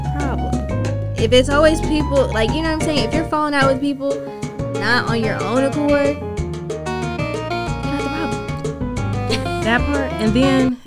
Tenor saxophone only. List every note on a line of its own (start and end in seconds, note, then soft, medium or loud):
4.75 4.93 C#4 medium
4.91 5.09 F3 medium
5.07 5.22 G#3 medium
5.23 5.42 C4 loud
5.40 5.55 D4 loud
5.56 5.74 A#3 loud
5.73 5.88 G#3 medium
5.88 6.19 D4 loud
6.86 7.04 F#4 loud
7.02 7.18 F4 loud
7.18 7.37 D4 loud
7.35 7.50 D#4 loud
7.50 7.69 F4 loud
7.67 7.82 C#4 loud
7.83 8.60 C#4 loud
8.98 9.15 C#4 medium
9.14 9.32 B3 loud
9.31 9.45 C4 medium
9.45 9.64 F4 loud
9.62 9.79 E4 loud
9.78 9.96 D4 loud
9.95 10.12 D#4 loud
10.10 10.28 E4 loud
10.26 10.41 F4 medium
10.42 10.61 F#4 loud
10.60 10.69 F4 loud